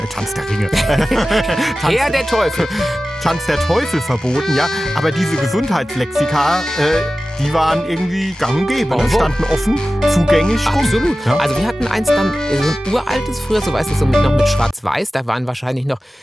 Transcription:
Already playing: upright bass G1, cuban tres B4
0.21 cuban tres G4, muted trumpet G4
0.47 short guiro
0.73 upright bass E1, cuban tres E5, short guiro, claves
0.98 muted trumpet F#4, cuban tres B4, long guiro
1.24 cuban tres E4, muted trumpet A4
1.49 upright bass C2, short guiro
1.76 cuban tres G4, muted trumpet B4, short guiro, claves
2.02 cuban tres E4, long guiro
2.28 muted trumpet C5
2.53 cuban tres B4, short guiro, claves
2.78 upright bass B1, cuban tres D5, short guiro
3.05 muted trumpet B4, long guiro, claves
3.31 cuban tres B4, muted trumpet D5
3.56 upright bass E2, cuban tres D4, short guiro
3.82 cuban tres B4, muted trumpet E5, short guiro
4.08 long guiro, claves
4.34 muted trumpet G4, cuban tres G4
4.59 short guiro
4.85 upright bass A1, cuban tres C#5, short guiro, claves
5.11 muted trumpet E4, cuban tres G4, long guiro
5.38 cuban tres C#4
5.63 upright bass D2, short guiro
5.89 muted trumpet F#4, cuban tres F#4, short guiro, claves
6.15 cuban tres D4, long guiro
6.66 cuban tres A4, short guiro, claves
6.92 upright bass A1, cuban tres D5, short guiro
7.18 long guiro, claves
7.45 cuban tres A4
7.70 upright bass G1, cuban tres D4, short guiro
7.96 cuban tres A4, short guiro
8.22 long guiro, claves
8.48 cuban tres G4
8.74 short guiro
8.99 upright bass E1, muted trumpet F#4, cuban tres B4, short guiro, claves
9.25 muted trumpet G4, long guiro
9.51 muted trumpet E4, cuban tres G4
9.76 upright bass G1, short guiro
10.02 cuban tres D4, short guiro, claves
10.28 cuban tres D4, long guiro
10.55 muted trumpet B4
10.79 cuban tres A4, muted trumpet C5, short guiro, claves
11.04 upright bass D2, muted trumpet A4, short guiro
11.30 cuban tres D5, long guiro, claves
11.56 upright bass A1, cuban tres F#4
11.81 upright bass G1, short guiro
12.07 cuban tres D4, muted trumpet A4, short guiro
12.33 muted trumpet B4, long guiro, claves
12.60 cuban tres G4, muted trumpet A4
12.85 short guiro
13.10 upright bass E1, cuban tres B4, short guiro, claves
13.36 long guiro
13.62 cuban tres G4
13.87 upright bass G1, short guiro
14.13 cuban tres D4, short guiro, claves
14.39 cuban tres D4, long guiro

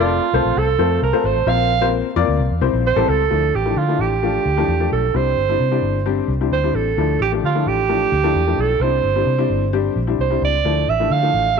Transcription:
Already playing: fingered electric bass F1, alto saxophone F4
0.00 upright piano A3 C4 F4 A4 D5
0.33 fingered electric bass C2, upright piano A3 C4 F4 A4 C5
0.45 fingered electric bass A#1
0.56 fingered electric bass C2, alto saxophone A4
0.79 fingered electric bass F2, upright piano A3 C4 F4 A4 C5
1.02 fingered electric bass C2, alto saxophone A#4
1.13 upright piano A3 C4 F4 A4 C5
1.24 fingered electric bass G#1, alto saxophone C5
1.35 fingered electric bass A1
1.47 fingered electric bass A#1, upright piano A#3 C4 F4 A#4 C5, alto saxophone F5
1.82 upright piano A#3 C4 F4 A#4 C5
2.16 fingered electric bass F2, upright piano A#3 C4 F4 A#4 D5
2.28 fingered electric bass D2
2.39 fingered electric bass C2
2.50 fingered electric bass E2
2.61 fingered electric bass C2, upright piano G3 C4 E4 G4 C5
2.73 fingered electric bass A#1
2.87 alto saxophone C5
2.96 fingered electric bass A1, upright piano G3 C4 E4 G4 A4
3.08 fingered electric bass C#2, alto saxophone A4
3.30 fingered electric bass D2, upright piano F3 A3 D4 E4
3.54 fingered electric bass A1, alto saxophone G4
3.65 upright piano F3 A3 D4 E4
3.76 fingered electric bass D3, alto saxophone F4
3.89 upright piano F3 A3 D4 E4
3.99 fingered electric bass A1, alto saxophone G4
4.23 upright piano F3 A3 D4 F4
4.46 fingered electric bass D2
4.57 upright piano F3 A3 D4 E4
4.68 fingered electric bass E2
4.80 upright piano F3 A3 D4 G4
4.92 fingered electric bass B1, alto saxophone A4
5.14 fingered electric bass C2, upright piano G3 C4 D4 E4, alto saxophone C5
5.36 fingered electric bass G1
5.49 upright piano G3 C4 D4 E4
5.60 fingered electric bass C3
5.71 upright piano G3 C4 D4 E4
5.82 fingered electric bass G1
6.06 upright piano G3 C4 D4 G4
6.28 fingered electric bass C2
6.41 upright piano G3 C4 D4 E4
6.51 fingered electric bass D2, alto saxophone C5
6.64 upright piano G3 C4 D4 E4
6.73 fingered electric bass A1, alto saxophone A4
6.97 fingered electric bass D2, upright piano F3 A3 D4 E4
7.19 fingered electric bass A1, alto saxophone G4
7.32 upright piano F3 A3 D4 G4
7.43 fingered electric bass D3, alto saxophone F4
7.55 upright piano F3 A3 D4 E4
7.66 fingered electric bass A1, alto saxophone G4
7.89 upright piano F3 A3 D4 E4
8.12 fingered electric bass D2
8.24 upright piano F3 A3 D4 E4
8.35 fingered electric bass E2
8.47 upright piano F3 A3 D4 E4
8.58 fingered electric bass B1, alto saxophone A4
8.80 fingered electric bass C2, upright piano G3 C4 D4 E4, alto saxophone C5
9.03 fingered electric bass G1
9.15 upright piano G3 C4 D4 E4
9.26 fingered electric bass C3
9.38 upright piano G3 C4 D4 E4
9.50 fingered electric bass G1
9.73 upright piano G3 C4 D4 G4
9.96 fingered electric bass A#1
10.07 upright piano G3 C4 D4 E4
10.19 fingered electric bass C2, alto saxophone C5
10.30 upright piano G3 C4 D4 E4
10.42 fingered electric bass C#2, alto saxophone D5
10.65 fingered electric bass D2, upright piano F3 A3 D4 E4
10.88 fingered electric bass A1, alto saxophone E5
11.00 upright piano F3 A3 D4 E4
11.10 fingered electric bass D3, alto saxophone F5
11.22 upright piano F3 A3 D4 E4
11.34 fingered electric bass A1

